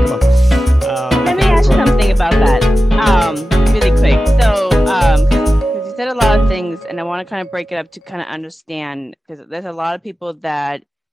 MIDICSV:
0, 0, Header, 1, 7, 480
1, 0, Start_track
1, 0, Tempo, 600000
1, 1131, Time_signature, 4, 2, 24, 8
1, 6792, End_track
2, 0, Start_track
2, 0, Title_t, "Marimba"
2, 0, Program_c, 0, 12
2, 171, Note_on_c, 0, 73, 92
2, 509, Note_off_c, 0, 73, 0
2, 651, Note_on_c, 0, 73, 81
2, 989, Note_off_c, 0, 73, 0
2, 1490, Note_on_c, 0, 71, 76
2, 1584, Note_off_c, 0, 71, 0
2, 1851, Note_on_c, 0, 69, 87
2, 1944, Note_off_c, 0, 69, 0
2, 1970, Note_on_c, 0, 71, 88
2, 2064, Note_off_c, 0, 71, 0
2, 2091, Note_on_c, 0, 69, 88
2, 2184, Note_off_c, 0, 69, 0
2, 2451, Note_on_c, 0, 73, 75
2, 2544, Note_off_c, 0, 73, 0
2, 3051, Note_on_c, 0, 71, 106
2, 3238, Note_off_c, 0, 71, 0
2, 3411, Note_on_c, 0, 73, 73
2, 3505, Note_off_c, 0, 73, 0
2, 3771, Note_on_c, 0, 71, 90
2, 3865, Note_off_c, 0, 71, 0
2, 4010, Note_on_c, 0, 73, 92
2, 4349, Note_off_c, 0, 73, 0
2, 4490, Note_on_c, 0, 73, 83
2, 4829, Note_off_c, 0, 73, 0
2, 4970, Note_on_c, 0, 73, 86
2, 5194, Note_off_c, 0, 73, 0
2, 6792, End_track
3, 0, Start_track
3, 0, Title_t, "Synth pluck"
3, 0, Program_c, 1, 84
3, 0, Note_on_c, 1, 61, 77
3, 0, Note_on_c, 1, 64, 68
3, 0, Note_on_c, 1, 71, 82
3, 151, Note_off_c, 1, 61, 0
3, 152, Note_off_c, 1, 64, 0
3, 153, Note_off_c, 1, 71, 0
3, 409, Note_on_c, 1, 61, 81
3, 412, Note_on_c, 1, 64, 76
3, 414, Note_on_c, 1, 71, 86
3, 511, Note_off_c, 1, 61, 0
3, 512, Note_off_c, 1, 64, 0
3, 513, Note_off_c, 1, 71, 0
3, 890, Note_on_c, 1, 61, 75
3, 893, Note_on_c, 1, 64, 69
3, 895, Note_on_c, 1, 71, 90
3, 991, Note_off_c, 1, 61, 0
3, 993, Note_off_c, 1, 64, 0
3, 994, Note_off_c, 1, 71, 0
3, 1128, Note_on_c, 1, 57, 91
3, 1131, Note_on_c, 1, 66, 85
3, 1133, Note_on_c, 1, 68, 107
3, 1461, Note_off_c, 1, 57, 0
3, 1462, Note_off_c, 1, 66, 0
3, 1463, Note_off_c, 1, 68, 0
3, 1489, Note_on_c, 1, 57, 79
3, 1492, Note_on_c, 1, 66, 68
3, 1494, Note_on_c, 1, 68, 80
3, 1591, Note_off_c, 1, 57, 0
3, 1592, Note_off_c, 1, 66, 0
3, 1593, Note_off_c, 1, 68, 0
3, 1850, Note_on_c, 1, 57, 77
3, 1852, Note_on_c, 1, 66, 67
3, 1855, Note_on_c, 1, 68, 81
3, 1951, Note_off_c, 1, 57, 0
3, 1952, Note_off_c, 1, 66, 0
3, 1954, Note_off_c, 1, 68, 0
3, 2089, Note_on_c, 1, 57, 101
3, 2092, Note_on_c, 1, 66, 86
3, 2094, Note_on_c, 1, 68, 107
3, 2191, Note_off_c, 1, 57, 0
3, 2192, Note_off_c, 1, 66, 0
3, 2193, Note_off_c, 1, 68, 0
3, 2449, Note_on_c, 1, 57, 79
3, 2452, Note_on_c, 1, 66, 73
3, 2454, Note_on_c, 1, 68, 87
3, 2551, Note_off_c, 1, 57, 0
3, 2552, Note_off_c, 1, 66, 0
3, 2553, Note_off_c, 1, 68, 0
3, 2811, Note_on_c, 1, 57, 79
3, 2814, Note_on_c, 1, 66, 71
3, 2816, Note_on_c, 1, 68, 84
3, 2912, Note_off_c, 1, 57, 0
3, 2913, Note_off_c, 1, 66, 0
3, 2914, Note_off_c, 1, 68, 0
3, 3049, Note_on_c, 1, 59, 96
3, 3052, Note_on_c, 1, 63, 83
3, 3055, Note_on_c, 1, 68, 102
3, 3713, Note_off_c, 1, 59, 0
3, 3714, Note_off_c, 1, 63, 0
3, 3715, Note_off_c, 1, 68, 0
3, 3769, Note_on_c, 1, 59, 76
3, 3771, Note_on_c, 1, 63, 70
3, 3774, Note_on_c, 1, 68, 84
3, 3991, Note_off_c, 1, 59, 0
3, 3992, Note_off_c, 1, 63, 0
3, 3993, Note_off_c, 1, 68, 0
3, 4249, Note_on_c, 1, 59, 80
3, 4252, Note_on_c, 1, 63, 75
3, 4254, Note_on_c, 1, 68, 94
3, 4350, Note_off_c, 1, 59, 0
3, 4352, Note_off_c, 1, 63, 0
3, 4353, Note_off_c, 1, 68, 0
3, 4968, Note_on_c, 1, 57, 82
3, 4972, Note_on_c, 1, 66, 78
3, 4976, Note_on_c, 1, 68, 93
3, 5148, Note_off_c, 1, 57, 0
3, 5150, Note_off_c, 1, 66, 0
3, 5152, Note_off_c, 1, 68, 0
3, 6792, End_track
4, 0, Start_track
4, 0, Title_t, "Clean electric guitar"
4, 0, Program_c, 2, 27
4, 408, Note_on_c, 2, 59, 91
4, 413, Note_on_c, 2, 64, 99
4, 417, Note_on_c, 2, 68, 110
4, 535, Note_off_c, 2, 59, 0
4, 538, Note_off_c, 2, 64, 0
4, 540, Note_off_c, 2, 68, 0
4, 888, Note_on_c, 2, 59, 92
4, 894, Note_on_c, 2, 64, 88
4, 898, Note_on_c, 2, 68, 104
4, 1015, Note_off_c, 2, 59, 0
4, 1018, Note_off_c, 2, 64, 0
4, 1020, Note_off_c, 2, 68, 0
4, 1368, Note_on_c, 2, 57, 85
4, 1373, Note_on_c, 2, 61, 89
4, 1377, Note_on_c, 2, 68, 90
4, 1495, Note_off_c, 2, 57, 0
4, 1497, Note_off_c, 2, 61, 0
4, 1500, Note_off_c, 2, 68, 0
4, 1848, Note_on_c, 2, 57, 79
4, 1854, Note_on_c, 2, 61, 91
4, 1859, Note_on_c, 2, 68, 88
4, 1975, Note_off_c, 2, 57, 0
4, 1978, Note_off_c, 2, 61, 0
4, 1980, Note_off_c, 2, 68, 0
4, 2328, Note_on_c, 2, 57, 74
4, 2333, Note_on_c, 2, 61, 87
4, 2338, Note_on_c, 2, 68, 93
4, 2455, Note_off_c, 2, 57, 0
4, 2458, Note_off_c, 2, 61, 0
4, 2460, Note_off_c, 2, 68, 0
4, 2808, Note_on_c, 2, 57, 86
4, 2814, Note_on_c, 2, 61, 94
4, 2818, Note_on_c, 2, 68, 93
4, 2935, Note_off_c, 2, 57, 0
4, 2938, Note_off_c, 2, 61, 0
4, 2940, Note_off_c, 2, 68, 0
4, 3288, Note_on_c, 2, 59, 79
4, 3293, Note_on_c, 2, 63, 91
4, 3298, Note_on_c, 2, 68, 94
4, 3415, Note_off_c, 2, 59, 0
4, 3418, Note_off_c, 2, 63, 0
4, 3420, Note_off_c, 2, 68, 0
4, 3767, Note_on_c, 2, 59, 81
4, 3773, Note_on_c, 2, 63, 87
4, 3777, Note_on_c, 2, 68, 87
4, 3895, Note_off_c, 2, 59, 0
4, 3897, Note_off_c, 2, 63, 0
4, 3900, Note_off_c, 2, 68, 0
4, 4248, Note_on_c, 2, 59, 79
4, 4252, Note_on_c, 2, 63, 88
4, 4257, Note_on_c, 2, 68, 84
4, 4375, Note_off_c, 2, 59, 0
4, 4377, Note_off_c, 2, 63, 0
4, 4379, Note_off_c, 2, 68, 0
4, 4967, Note_on_c, 2, 57, 83
4, 4974, Note_on_c, 2, 61, 91
4, 4979, Note_on_c, 2, 68, 99
4, 5113, Note_off_c, 2, 57, 0
4, 5116, Note_off_c, 2, 61, 0
4, 5119, Note_off_c, 2, 68, 0
4, 6792, End_track
5, 0, Start_track
5, 0, Title_t, "Sub bass"
5, 0, Program_c, 3, 38
5, 172, Note_on_c, 3, 35, 100
5, 448, Note_off_c, 3, 35, 0
5, 532, Note_on_c, 3, 37, 91
5, 624, Note_off_c, 3, 37, 0
5, 1130, Note_on_c, 3, 30, 99
5, 1407, Note_off_c, 3, 30, 0
5, 1492, Note_on_c, 3, 28, 88
5, 1768, Note_off_c, 3, 28, 0
5, 1852, Note_on_c, 3, 30, 96
5, 2036, Note_off_c, 3, 30, 0
5, 2092, Note_on_c, 3, 28, 89
5, 2368, Note_off_c, 3, 28, 0
5, 2451, Note_on_c, 3, 30, 85
5, 2543, Note_off_c, 3, 30, 0
5, 2813, Note_on_c, 3, 30, 92
5, 2997, Note_off_c, 3, 30, 0
5, 3052, Note_on_c, 3, 32, 103
5, 3328, Note_off_c, 3, 32, 0
5, 3410, Note_on_c, 3, 32, 97
5, 3595, Note_off_c, 3, 32, 0
5, 3772, Note_on_c, 3, 30, 92
5, 3864, Note_off_c, 3, 30, 0
5, 4012, Note_on_c, 3, 30, 98
5, 4288, Note_off_c, 3, 30, 0
5, 4370, Note_on_c, 3, 32, 92
5, 4463, Note_off_c, 3, 32, 0
5, 4972, Note_on_c, 3, 30, 98
5, 5195, Note_off_c, 3, 30, 0
5, 6792, End_track
6, 0, Start_track
6, 0, Title_t, "Cajon"
6, 51, Note_on_c, 9, 38, 46
6, 131, Note_off_c, 9, 38, 0
6, 172, Note_on_c, 9, 36, 93
6, 252, Note_off_c, 9, 36, 0
6, 293, Note_on_c, 9, 38, 29
6, 373, Note_off_c, 9, 38, 0
6, 652, Note_on_c, 9, 38, 93
6, 732, Note_off_c, 9, 38, 0
6, 769, Note_on_c, 9, 38, 33
6, 849, Note_off_c, 9, 38, 0
6, 891, Note_on_c, 9, 38, 97
6, 892, Note_on_c, 9, 36, 93
6, 971, Note_off_c, 9, 38, 0
6, 972, Note_off_c, 9, 36, 0
6, 1011, Note_on_c, 9, 38, 93
6, 1091, Note_off_c, 9, 38, 0
6, 1130, Note_on_c, 9, 36, 119
6, 1210, Note_off_c, 9, 36, 0
6, 1251, Note_on_c, 9, 38, 32
6, 1331, Note_off_c, 9, 38, 0
6, 1492, Note_on_c, 9, 36, 96
6, 1572, Note_off_c, 9, 36, 0
6, 1613, Note_on_c, 9, 38, 96
6, 1693, Note_off_c, 9, 38, 0
6, 1732, Note_on_c, 9, 38, 29
6, 1812, Note_off_c, 9, 38, 0
6, 1853, Note_on_c, 9, 36, 103
6, 1853, Note_on_c, 9, 38, 90
6, 1933, Note_off_c, 9, 36, 0
6, 1933, Note_off_c, 9, 38, 0
6, 1974, Note_on_c, 9, 38, 45
6, 2054, Note_off_c, 9, 38, 0
6, 2092, Note_on_c, 9, 36, 94
6, 2172, Note_off_c, 9, 36, 0
6, 2214, Note_on_c, 9, 38, 29
6, 2294, Note_off_c, 9, 38, 0
6, 2330, Note_on_c, 9, 38, 39
6, 2410, Note_off_c, 9, 38, 0
6, 2452, Note_on_c, 9, 38, 43
6, 2532, Note_off_c, 9, 38, 0
6, 2572, Note_on_c, 9, 38, 96
6, 2652, Note_off_c, 9, 38, 0
6, 2689, Note_on_c, 9, 38, 34
6, 2769, Note_off_c, 9, 38, 0
6, 2812, Note_on_c, 9, 36, 93
6, 2892, Note_off_c, 9, 36, 0
6, 2932, Note_on_c, 9, 38, 94
6, 3012, Note_off_c, 9, 38, 0
6, 3051, Note_on_c, 9, 38, 38
6, 3131, Note_off_c, 9, 38, 0
6, 3171, Note_on_c, 9, 38, 33
6, 3251, Note_off_c, 9, 38, 0
6, 3293, Note_on_c, 9, 38, 40
6, 3373, Note_off_c, 9, 38, 0
6, 3532, Note_on_c, 9, 38, 98
6, 3612, Note_off_c, 9, 38, 0
6, 3651, Note_on_c, 9, 38, 31
6, 3731, Note_off_c, 9, 38, 0
6, 3772, Note_on_c, 9, 36, 100
6, 3772, Note_on_c, 9, 38, 88
6, 3852, Note_off_c, 9, 36, 0
6, 3852, Note_off_c, 9, 38, 0
6, 3892, Note_on_c, 9, 38, 48
6, 3972, Note_off_c, 9, 38, 0
6, 4011, Note_on_c, 9, 36, 96
6, 4091, Note_off_c, 9, 36, 0
6, 4133, Note_on_c, 9, 38, 28
6, 4213, Note_off_c, 9, 38, 0
6, 4971, Note_on_c, 9, 36, 107
6, 5051, Note_off_c, 9, 36, 0
6, 6792, End_track
7, 0, Start_track
7, 0, Title_t, "Drums"
7, 54, Note_on_c, 9, 82, 64
7, 134, Note_off_c, 9, 82, 0
7, 172, Note_on_c, 9, 82, 68
7, 252, Note_off_c, 9, 82, 0
7, 292, Note_on_c, 9, 82, 49
7, 372, Note_off_c, 9, 82, 0
7, 531, Note_on_c, 9, 82, 70
7, 611, Note_off_c, 9, 82, 0
7, 652, Note_on_c, 9, 82, 70
7, 732, Note_off_c, 9, 82, 0
7, 770, Note_on_c, 9, 82, 59
7, 850, Note_off_c, 9, 82, 0
7, 892, Note_on_c, 9, 65, 68
7, 892, Note_on_c, 9, 82, 48
7, 972, Note_off_c, 9, 65, 0
7, 972, Note_off_c, 9, 82, 0
7, 1013, Note_on_c, 9, 65, 69
7, 1013, Note_on_c, 9, 82, 68
7, 1093, Note_off_c, 9, 65, 0
7, 1093, Note_off_c, 9, 82, 0
7, 1134, Note_on_c, 9, 82, 78
7, 1214, Note_off_c, 9, 82, 0
7, 1254, Note_on_c, 9, 82, 47
7, 1334, Note_off_c, 9, 82, 0
7, 1370, Note_on_c, 9, 82, 49
7, 1450, Note_off_c, 9, 82, 0
7, 1491, Note_on_c, 9, 82, 74
7, 1571, Note_off_c, 9, 82, 0
7, 1613, Note_on_c, 9, 82, 75
7, 1693, Note_off_c, 9, 82, 0
7, 1730, Note_on_c, 9, 82, 52
7, 1810, Note_off_c, 9, 82, 0
7, 1974, Note_on_c, 9, 82, 61
7, 2054, Note_off_c, 9, 82, 0
7, 2093, Note_on_c, 9, 82, 66
7, 2173, Note_off_c, 9, 82, 0
7, 2213, Note_on_c, 9, 82, 49
7, 2293, Note_off_c, 9, 82, 0
7, 2452, Note_on_c, 9, 82, 74
7, 2532, Note_off_c, 9, 82, 0
7, 2574, Note_on_c, 9, 82, 68
7, 2654, Note_off_c, 9, 82, 0
7, 2690, Note_on_c, 9, 82, 58
7, 2770, Note_off_c, 9, 82, 0
7, 2814, Note_on_c, 9, 82, 49
7, 2894, Note_off_c, 9, 82, 0
7, 2933, Note_on_c, 9, 82, 66
7, 3013, Note_off_c, 9, 82, 0
7, 3054, Note_on_c, 9, 82, 81
7, 3134, Note_off_c, 9, 82, 0
7, 3173, Note_on_c, 9, 82, 51
7, 3253, Note_off_c, 9, 82, 0
7, 3410, Note_on_c, 9, 82, 73
7, 3490, Note_off_c, 9, 82, 0
7, 3531, Note_on_c, 9, 82, 74
7, 3611, Note_off_c, 9, 82, 0
7, 3648, Note_on_c, 9, 82, 54
7, 3728, Note_off_c, 9, 82, 0
7, 3767, Note_on_c, 9, 82, 54
7, 3847, Note_off_c, 9, 82, 0
7, 3894, Note_on_c, 9, 82, 62
7, 3974, Note_off_c, 9, 82, 0
7, 4011, Note_on_c, 9, 82, 71
7, 4091, Note_off_c, 9, 82, 0
7, 4130, Note_on_c, 9, 82, 52
7, 4210, Note_off_c, 9, 82, 0
7, 4252, Note_on_c, 9, 82, 49
7, 4332, Note_off_c, 9, 82, 0
7, 4369, Note_on_c, 9, 82, 71
7, 4449, Note_off_c, 9, 82, 0
7, 4970, Note_on_c, 9, 82, 87
7, 5050, Note_off_c, 9, 82, 0
7, 6792, End_track
0, 0, End_of_file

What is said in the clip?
Come on. Um, Let me ask you something about that um, really quick. So, because um, because you said a lot of things and i want to kind of break it up to kind of understand because there's a lot of people that